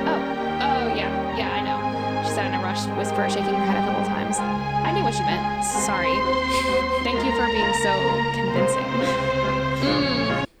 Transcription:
0.00 1.39 D#2 soft
0.00 0.35 G3 soft
0.00 0.35 C#4 soft
0.00 0.35 G4 soft
0.00 0.35 A#4 soft
0.00 0.38 A#4 soft
0.00 1.31 G5 medium
0.37 0.89 D#3 soft
0.37 0.89 A#3 soft
0.37 0.89 D#4 soft
0.37 0.88 G4 soft
0.37 0.87 G4 soft
0.88 1.41 G3 soft
0.88 1.40 C#4 soft
0.88 1.40 D#4 soft
0.88 1.40 G4 soft
0.88 1.40 A#4 soft
1.31 1.40 A#5 soft
1.39 4.16 G#1 soft
1.39 1.89 G#3 soft
1.39 2.87 C4 soft
1.39 1.88 C4 soft
1.39 1.89 C4 soft
1.39 1.88 G#4 soft
1.39 2.89 G#5 medium
1.91 2.41 D#3 soft
1.91 2.40 G#3 soft
1.91 2.41 D#4 soft
1.91 2.41 C5 soft
2.41 2.88 G#3 soft
2.41 2.90 C4 soft
2.41 2.90 G#4 soft
2.89 3.39 D#3 soft
2.89 4.33 G3 soft
2.89 3.39 G#3 soft
2.89 3.39 D#4 soft
2.89 4.34 G4 medium
2.89 3.39 C5 soft
2.89 4.33 G5 medium
3.39 3.86 G#3 soft
3.39 3.86 C4 soft
3.39 3.86 G#4 soft
3.88 4.37 D#3 soft
3.88 4.37 G#3 soft
3.88 4.37 D#4 soft
3.88 4.38 C5 soft
4.35 5.59 C#2 medium
4.35 5.76 G#3 soft
4.35 4.46 G#3 soft
4.35 4.45 F4 soft
4.35 5.72 G#4 medium
4.35 5.75 G#5 medium
4.82 4.91 G#3 soft
4.82 4.90 F4 soft
5.28 5.36 G#3 soft
5.28 5.36 F4 soft
5.74 6.99 D#2 medium
5.74 5.83 G#3 soft
5.74 7.12 C4 medium
5.74 5.82 F#4 medium
5.74 7.15 C5 medium
5.74 7.15 C6 medium
6.21 6.29 G#3 soft
6.21 6.29 F#4 soft
6.68 6.76 G#3 soft
6.68 6.76 F#4 soft
7.13 8.37 C#2 medium
7.13 7.22 G#3 medium
7.13 8.50 A#3 medium
7.13 7.22 F4 soft
7.13 8.50 A#4 medium
7.13 8.52 A#5 medium
7.60 7.68 G#3 soft
7.60 7.68 F4 medium
8.07 8.15 G#3 medium
8.07 8.16 F4 medium
8.52 9.69 C#2 medium
8.52 9.82 C3 medium
8.52 8.63 G#3 medium
8.52 9.84 C4 medium
8.52 8.62 F4 medium
8.52 9.82 C5 medium
8.99 9.07 G#3 soft
8.99 9.07 F4 soft
9.42 9.50 G#3 medium
9.42 9.50 F4 medium
9.83 10.45 A#1 medium
9.83 10.45 C#3 medium
9.83 9.93 G#3 medium
9.83 10.45 C#4 medium
9.83 9.94 F4 medium
9.83 10.45 C#5 medium
10.29 10.37 G#3 medium
10.29 10.37 F4 medium

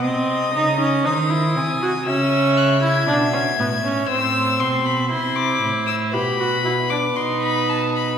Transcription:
0.03 0.56 C3 medium
0.03 0.53 C4 medium
0.03 1.03 D#5 medium
0.03 1.03 D#6 medium
0.54 1.05 C#3 medium
0.54 0.78 D#4 medium
0.79 1.07 C#4 medium
1.05 1.57 D#3 medium
1.05 1.31 D#4 medium
1.05 1.58 C5 medium
1.05 2.04 D#6 medium
1.30 1.81 E4 medium
1.55 2.07 C3 medium
1.55 2.09 G#5 medium
1.82 1.90 F#4 medium
2.06 3.07 C#3 medium
2.06 2.81 C#4 medium
2.06 4.10 E5 medium
2.06 2.59 E6 medium
2.57 2.83 F#6 medium
2.83 3.07 E4 medium
2.83 4.07 G#6 medium
3.08 3.60 B2 medium
3.08 3.16 D4 medium
3.33 3.41 C#4 medium
3.59 4.08 A2 medium
3.59 3.67 B3 medium
3.84 4.09 C#4 medium
4.09 4.61 A2 medium
4.09 5.10 C4 medium
4.09 6.10 C5 medium
4.09 4.62 E6 loud
4.60 5.13 B2 medium
4.60 4.87 C6 medium
4.86 5.09 B5 medium
5.10 5.62 C3 medium
5.10 6.15 E4 medium
5.10 5.37 C6 medium
5.36 5.86 D6 medium
5.62 6.15 A2 medium
5.87 5.95 E6 medium
6.12 7.16 B2 medium
6.12 6.41 G4 medium
6.12 8.18 B4 medium
6.12 6.91 B5 medium
6.40 6.64 F#4 medium
6.65 6.73 E4 medium
6.90 6.99 D4 medium
6.90 7.18 D6 medium
7.16 8.18 B2 medium
7.16 8.18 D#4 medium
7.16 7.42 C6 medium
7.42 7.71 B5 medium
7.69 7.95 A5 medium
7.95 8.18 B5 medium

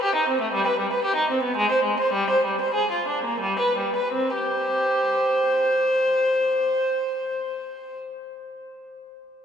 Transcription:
0.03 0.14 G4 medium
0.15 0.27 D#4 medium
0.29 0.40 C4 medium
0.41 0.52 A3 medium
0.54 0.65 G3 medium
0.67 0.78 B4 medium
0.80 0.91 G3 medium
0.93 1.04 B4 medium
1.05 1.17 G4 medium
1.16 1.29 D#4 medium
1.30 1.43 C4 medium
1.43 1.56 B3 medium
1.57 1.70 G#3 medium
1.71 1.85 C5 medium
1.85 1.99 G#3 medium
2.00 2.14 C5 medium
2.13 2.29 G3 medium
2.30 2.45 C5 medium
2.46 2.60 G3 medium
2.61 2.76 C5 medium
2.74 2.90 G#4 medium
2.91 3.07 F4 medium
3.08 3.24 D4 medium
3.24 3.41 A#3 medium
3.41 3.58 G3 medium
3.59 3.76 B4 medium
3.78 3.95 G3 soft
3.96 4.13 B4 medium
4.13 4.35 C4 medium
4.36 5.74 G4 soft
4.36 7.97 C5 medium

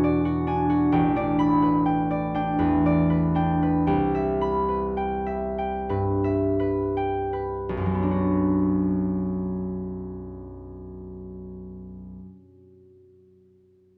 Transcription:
0.00 0.97 E2 medium
0.00 0.96 B2 medium
0.00 0.46 D4 medium
0.00 0.24 F#4 medium
0.00 1.15 D5 medium
0.00 0.96 F#5 medium
0.00 0.46 G#5 medium
0.25 0.68 F#4 medium
0.47 1.15 D4 medium
0.47 0.97 G#5 medium
0.70 0.97 F#4 medium
0.92 3.91 A1 medium
0.92 1.84 G5 medium
1.16 2.33 D4 medium
1.16 2.09 D5 medium
1.39 4.40 B5 medium
1.62 2.58 B4 medium
1.86 2.34 G5 medium
2.11 2.85 D5 medium
2.34 3.34 D4 medium
2.34 3.34 G5 medium
2.59 3.92 E2 medium
2.59 3.09 B4 medium
2.86 3.93 D5 medium
3.10 3.61 B4 medium
3.35 3.92 D4 medium
3.35 3.86 G5 medium
3.63 4.67 B4 medium
3.87 7.73 C2 medium
3.87 4.96 G5 medium
4.15 5.25 E5 medium
4.41 8.31 B5 medium
4.69 5.89 B4 medium
4.97 5.57 G5 medium
5.26 6.23 E5 medium
5.58 6.96 G5 medium
5.89 7.74 G2 medium
5.89 6.58 B4 medium
6.24 7.75 E5 medium
6.60 7.32 B4 medium
6.97 7.75 G5 medium
7.33 11.23 B4 medium
7.69 12.16 B1 medium
7.77 12.25 F#2 soft
7.86 12.33 F#3 medium
7.94 12.42 B3 soft
8.02 12.50 D4 soft
8.11 12.58 F#4 soft

